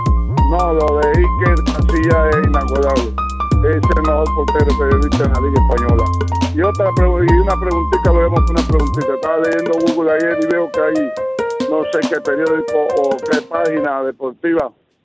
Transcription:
Already playing: grand piano C6
0.06 808-style bass A#1, kick, closed hi-hat
0.28 808-style bass D3
0.37 808-style bass A#1, grand piano A#5, kick, closed hi-hat
0.59 grand piano D6, closed hi-hat
0.81 808-style bass D2, grand piano C6, closed hi-hat
0.98 808-style bass A#1
1.02 grand piano A#5, cross-stick, closed hi-hat
1.14 808-style bass A#1, kick, closed hi-hat
1.24 grand piano C6
1.36 808-style bass A#2
1.46 808-style bass A#1, grand piano D6, kick
1.57 closed hi-hat
1.67 snare, clap, closed hi-hat
1.75 closed hi-hat
1.79 808-style bass A#1, kick, closed hi-hat
1.89 grand piano C6, cross-stick, closed hi-hat, open hi-hat
1.96 closed hi-hat
2.00 808-style bass D3, closed hi-hat
2.11 808-style bass C2, grand piano C6, kick, closed hi-hat
2.32 808-style bass G3, grand piano D#6, closed hi-hat
2.44 808-style bass C2, kick
2.54 grand piano D6, closed hi-hat
2.61 closed hi-hat
2.68 closed hi-hat
2.75 cross-stick, closed hi-hat
2.83 closed hi-hat
2.87 grand piano C6, closed hi-hat
2.97 snare, clap
3.18 grand piano D#6
3.30 closed hi-hat
3.40 grand piano D6
3.51 808-style bass G2, kick, closed hi-hat
3.83 808-style bass C2, grand piano C6, kick, closed hi-hat
4.04 grand piano D#6, closed hi-hat
4.26 grand piano C6, closed hi-hat
4.48 grand piano A#5, cross-stick, closed hi-hat
4.60 808-style bass C2, kick, closed hi-hat
4.70 grand piano C6, snare
4.91 808-style bass C2, grand piano D6, kick
5.02 closed hi-hat
5.13 808-style bass C3, snare, clap, closed hi-hat
5.24 808-style bass D#2, kick, closed hi-hat
5.34 grand piano C6, closed hi-hat
5.56 808-style bass A#1, grand piano A#5, kick, closed hi-hat
5.77 808-style bass D2, grand piano D6, closed hi-hat
5.89 808-style bass F2, kick
5.99 grand piano C6, closed hi-hat
6.06 closed hi-hat
6.14 closed hi-hat
6.21 cross-stick, closed hi-hat
6.28 grand piano A#5, closed hi-hat
6.35 closed hi-hat
6.42 snare, clap
6.64 grand piano D6
6.75 808-style bass A#2, closed hi-hat
6.86 grand piano C6
6.97 808-style bass A#1, kick, closed hi-hat
7.18 808-style bass D3
7.28 808-style bass A#1, grand piano A#5, kick, closed hi-hat
7.50 grand piano D6, closed hi-hat
7.71 808-style bass D2, grand piano C6, closed hi-hat
7.88 808-style bass A#1
7.93 grand piano A#5, cross-stick, closed hi-hat
8.05 808-style bass A#1, kick, closed hi-hat
8.15 grand piano C6
8.26 808-style bass A#2
8.36 808-style bass A#1, grand piano D6, kick
8.48 closed hi-hat
8.58 snare, clap, closed hi-hat
8.65 closed hi-hat
8.70 808-style bass A#1, kick, closed hi-hat
8.80 grand piano C6, cross-stick, closed hi-hat, open hi-hat
8.87 closed hi-hat
8.91 808-style bass D3, closed hi-hat
9.01 grand piano C5, closed hi-hat
9.23 grand piano D#5, closed hi-hat
9.44 grand piano D5, closed hi-hat
9.52 closed hi-hat
9.59 closed hi-hat
9.66 cross-stick, closed hi-hat
9.73 closed hi-hat
9.78 grand piano C5, closed hi-hat
9.88 snare, clap
10.09 grand piano D#5
10.20 closed hi-hat
10.31 grand piano D5
10.42 closed hi-hat
10.74 grand piano C5, closed hi-hat
10.95 grand piano D#5, closed hi-hat
11.17 grand piano C5, closed hi-hat
11.39 grand piano A#4, cross-stick, closed hi-hat
11.50 closed hi-hat
11.60 grand piano C5, snare
11.82 grand piano D5
11.93 closed hi-hat
12.03 snare, clap, closed hi-hat
12.15 closed hi-hat
12.25 grand piano C5, closed hi-hat
12.46 grand piano A#4, closed hi-hat
12.68 grand piano D5, closed hi-hat
12.89 grand piano C5, closed hi-hat
12.97 closed hi-hat
13.04 closed hi-hat
13.11 cross-stick, closed hi-hat
13.19 grand piano A#4, closed hi-hat
13.26 closed hi-hat
13.33 snare, clap
13.54 grand piano D5
13.66 closed hi-hat
13.77 grand piano C5

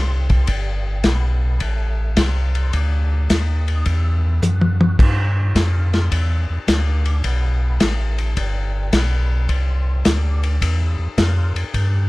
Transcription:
Already playing: tonewheel organ C2
0.30 kick, ride
0.47 tonewheel organ G1, kick, ride
1.04 tonewheel organ B1, kick, snare, hi-hat pedal, ride
1.60 tonewheel organ A1, kick, ride
2.17 tonewheel organ C2, kick, snare, hi-hat pedal, ride
2.55 ride
2.73 tonewheel organ D2, kick, ride
3.30 tonewheel organ D#2, kick, snare, hi-hat pedal, ride
3.68 ride
3.86 tonewheel organ E2, kick, ride
4.42 tonewheel organ F#2, hi-hat pedal, high tom
4.61 high tom
4.81 high tom
4.99 tonewheel organ G2, kick, crash
5.55 tonewheel organ F2, kick, snare, hi-hat pedal, ride
5.93 snare, ride
6.11 tonewheel organ E2, kick, ride
6.50 tonewheel organ E2
6.67 tonewheel organ D2, kick, snare, hi-hat pedal, ride
7.05 ride
7.24 tonewheel organ B1, kick, ride
7.80 tonewheel organ A1, kick, snare, hi-hat pedal, ride
8.18 ride
8.37 tonewheel organ G1, kick, ride
8.93 tonewheel organ B1, kick, snare, hi-hat pedal, ride
9.49 tonewheel organ C2, kick, ride
10.05 tonewheel organ D2, kick, snare, hi-hat pedal, ride
10.44 ride
10.61 tonewheel organ E2, kick, ride
10.99 tonewheel organ E2
11.18 tonewheel organ F2, kick, snare, hi-hat pedal, ride
11.55 tonewheel organ F2, ride
11.74 tonewheel organ G2, kick, ride

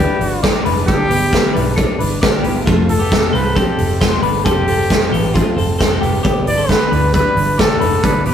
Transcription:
Already playing: trumpet G4
0.00 twelve-string acoustic guitar G3 D4 E4 B4
0.21 fingered electric bass G1, twelve-string acoustic guitar D4 E4 B4, open hi-hat
0.43 twelve-string acoustic guitar G3 D4 E4 B4, clean electric guitar G4 D5, kick, snare, closed hi-hat
0.65 fingered electric bass F1, twelve-string acoustic guitar D4 E4 B4, open hi-hat
0.87 fingered electric bass G1, twelve-string acoustic guitar G3 D4 E4 B4, trumpet G4, clean electric guitar A4, kick, closed hi-hat
1.10 clean electric guitar B3 G4, twelve-string acoustic guitar D4 E4 B4, open hi-hat
1.32 twelve-string acoustic guitar G3 D4 E4 B4, kick, snare, closed hi-hat
1.55 fingered electric bass B1, twelve-string acoustic guitar D4 E4 B4, open hi-hat
1.76 twelve-string acoustic guitar G3 D4 E4 B4, clean electric guitar A4, kick, closed hi-hat
1.99 fingered electric bass G1, twelve-string acoustic guitar D4 E4 B4, open hi-hat
2.21 fingered electric bass G1, twelve-string acoustic guitar G3 D4 E4 B4, clean electric guitar G4 D5, kick, snare, closed hi-hat
2.43 fingered electric bass G1, clean electric guitar B3 G4, twelve-string acoustic guitar D4 E4 B4, open hi-hat
2.67 fingered electric bass F1, twelve-string acoustic guitar F3 G3 C4 F4 A4, clean electric guitar A3, kick, closed hi-hat
2.88 twelve-string acoustic guitar C4 F4 A4, trumpet A4, open hi-hat
2.99 clean electric guitar B3 G4
3.11 twelve-string acoustic guitar G3 C4 F4 A4, kick, snare, closed hi-hat
3.33 fingered electric bass C2, twelve-string acoustic guitar C4 F4 A4, trumpet B4, open hi-hat
3.55 twelve-string acoustic guitar F3 G3 C4 F4 A4, trumpet G4, kick, closed hi-hat
3.77 fingered electric bass F1, twelve-string acoustic guitar C4 F4 A4, open hi-hat
4.01 twelve-string acoustic guitar G3 C4 F4 A4, clean electric guitar C5, kick, snare, closed hi-hat
4.22 fingered electric bass G1, twelve-string acoustic guitar C4 F4 A4, clean electric guitar D4 B4, open hi-hat
4.44 fingered electric bass F1, twelve-string acoustic guitar F3 G3 C4 F4 A4, trumpet G4, kick, closed hi-hat
4.67 twelve-string acoustic guitar C4 F4 A4, open hi-hat
4.89 twelve-string acoustic guitar G3 C4 F4 A4, kick, snare, closed hi-hat
5.11 fingered electric bass A1, clean electric guitar B3 G4, twelve-string acoustic guitar C4 F4 A4, open hi-hat
5.33 twelve-string acoustic guitar F3 G3 C4 F4 A4, clean electric guitar A3, kick, closed hi-hat
5.56 fingered electric bass F1, twelve-string acoustic guitar C4 F4 A4, open hi-hat
5.78 fingered electric bass F1, twelve-string acoustic guitar G3 C4 F4 A4, kick, snare, closed hi-hat
6.01 fingered electric bass F1, clean electric guitar B3 G4, twelve-string acoustic guitar C4 F4 A4, open hi-hat
6.23 fingered electric bass G1, twelve-string acoustic guitar G3 D4 E4 B4, clean electric guitar B3 G4, kick, closed hi-hat
6.46 twelve-string acoustic guitar D4 E4 B4, trumpet D5, open hi-hat
6.57 clean electric guitar C4 A4
6.69 twelve-string acoustic guitar G3 D4 E4 B4, trumpet B4, kick, snare, closed hi-hat
6.91 fingered electric bass D2, twelve-string acoustic guitar D4 E4 B4, open hi-hat
7.13 twelve-string acoustic guitar G3 D4 E4 B4, trumpet B4, kick, closed hi-hat
7.36 fingered electric bass G1, twelve-string acoustic guitar D4 E4 B4, open hi-hat
7.58 twelve-string acoustic guitar G3 D4 E4 B4, clean electric guitar G4 D5, trumpet A4, kick, snare, closed hi-hat
7.81 fingered electric bass F1, twelve-string acoustic guitar D4 E4 B4, open hi-hat
8.02 fingered electric bass G1, twelve-string acoustic guitar G3 D4 E4 B4, clean electric guitar A4, trumpet B4, kick, closed hi-hat
8.25 clean electric guitar B3 G4, twelve-string acoustic guitar D4 E4 B4, trumpet B4, open hi-hat

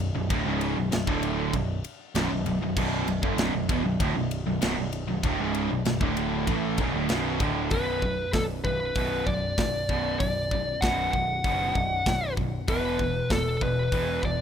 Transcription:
Already playing: picked electric bass B0
0.15 picked electric bass B0, distorted electric guitar B1 F#2
0.30 picked electric bass D1, distorted electric guitar D2 A2, kick, ride
0.45 picked electric bass C#1, distorted electric guitar C#2 G#2 C#3
0.61 ride
0.77 picked electric bass B0, distorted electric guitar B1 F#2
0.92 picked electric bass B0, distorted electric guitar B1 F#2, snare, ride
1.07 picked electric bass D1, distorted electric guitar D2 A2 D3, kick
1.23 ride
1.53 picked electric bass B0, distorted electric guitar B1 F#2, kick, ride
1.84 ride
2.15 picked electric bass B0, distorted electric guitar B1 F#2, snare, ride
2.31 picked electric bass B0, distorted electric guitar B1 F#2
2.46 picked electric bass B0, distorted electric guitar B1 F#2, ride
2.61 picked electric bass B0, distorted electric guitar B1 F#2
2.77 picked electric bass B0, distorted electric guitar B1 F#2 B2, kick, crash
3.06 picked electric bass B0, distorted electric guitar B1 F#2, ride
3.22 picked electric bass G1, distorted electric guitar G2 D3, kick
3.37 picked electric bass B0, distorted electric guitar B1 F#2, snare, ride
3.52 picked electric bass B0, distorted electric guitar B1 F#2
3.69 picked electric bass E1, distorted electric guitar E2 B2, kick, ride
3.83 picked electric bass B0, distorted electric guitar B1 F#2
4.00 picked electric bass D1, distorted electric guitar D2 A2, kick, ride
4.15 picked electric bass B0, distorted electric guitar B1 F#2
4.31 ride
4.46 picked electric bass B0, distorted electric guitar B1 F#2
4.61 picked electric bass B0, distorted electric guitar B1 F#2, snare, ride
4.77 picked electric bass B0, distorted electric guitar B1 F#2
4.93 ride
5.07 picked electric bass B0, distorted electric guitar B1 F#2
5.23 picked electric bass D1, distorted electric guitar D2 A2, kick, ride
5.39 picked electric bass C#1, distorted electric guitar C#2 G#2 C#3
5.54 ride
5.70 picked electric bass B0, distorted electric guitar B1 F#2
5.85 picked electric bass B0, distorted electric guitar B1 F#2, snare, ride
6.01 picked electric bass D1, distorted electric guitar D2 A2 D3, kick
6.17 ride
6.47 picked electric bass A1, distorted electric guitar A2 E3 A3, kick, ride
6.78 picked electric bass B0, distorted electric guitar B1 F#2, kick, ride
6.94 picked electric bass D1, distorted electric guitar D2 A2
7.09 picked electric bass B0, distorted electric guitar B1 F#2 B2, snare, ride
7.40 picked electric bass D1, distorted electric guitar D2 A2 D3, kick, ride
7.70 picked electric bass B0, distorted electric guitar B1 F#2 B2, lead electric guitar B4, kick, open hi-hat
8.02 distorted electric guitar B1 F#2, kick
8.33 picked electric bass B0, distorted electric guitar B1 F#2, lead electric guitar A4, kick, snare, open hi-hat
8.64 picked electric bass B0, distorted electric guitar B1 F#2, lead electric guitar B4, kick
8.95 picked electric bass B0, distorted electric guitar B1 F#2 B2, kick, open hi-hat
9.26 picked electric bass B0, distorted electric guitar B1 F#2, lead electric guitar D5, kick
9.58 picked electric bass B0, distorted electric guitar B1 F#2, kick, snare, open hi-hat
9.89 picked electric bass B0, distorted electric guitar B1 F#2 B2, kick
10.19 picked electric bass B0, distorted electric guitar B1 F#2, lead electric guitar D5, kick, open hi-hat
10.51 distorted electric guitar B1 F#2, kick
10.81 picked electric bass B0, distorted electric guitar B1 F#2 B2, lead electric guitar F#5, kick, snare, open hi-hat
11.11 picked electric bass B0, distorted electric guitar B1 F#2, lead electric guitar F#5, kick
11.44 picked electric bass F#1, distorted electric guitar B1 F#2 B2, kick, open hi-hat
11.75 picked electric bass B0, distorted electric guitar B1 F#2, kick
12.06 picked electric bass B0, distorted electric guitar B1 F#2, kick, snare, open hi-hat
12.36 distorted electric guitar B1 F#2, kick
12.68 picked electric bass E1, distorted electric guitar E2 B2 E3, lead electric guitar B4, kick, open hi-hat
12.99 distorted electric guitar E2 B2, kick
13.30 picked electric bass E1, distorted electric guitar E2 B2, lead electric guitar A4, kick, snare, open hi-hat
13.61 picked electric bass E1, distorted electric guitar E2 B2, lead electric guitar B4, kick
13.92 picked electric bass E1, distorted electric guitar E2 B2 E3, kick, open hi-hat
14.23 picked electric bass E1, distorted electric guitar E2 B2, lead electric guitar D5, kick

